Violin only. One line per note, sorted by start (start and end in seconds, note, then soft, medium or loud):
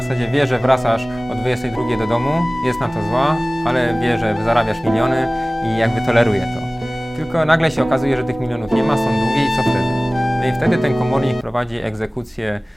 0.00 0.64 E5 medium
0.62 1.19 D#5 soft
1.17 1.77 F#5 medium
1.75 2.85 B5 medium
2.84 3.86 A5 medium
3.86 4.38 G5 medium
4.36 4.86 A5 medium
4.86 5.86 G5 medium
5.84 6.79 F#5 medium
6.80 7.27 F#5 medium
8.70 10.10 A5 loud
10.15 10.65 G5 medium
10.66 11.41 D#5 medium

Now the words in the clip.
zasadzie wie, że wracasz o 22 do domu, jest na to zła, ale wie, że zarabiasz miliony i jakby toleruje to. Tylko nagle się okazuje, że tych milionów nie ma, są długie i co wtedy? No i wtedy ten komornik prowadzi egzekucję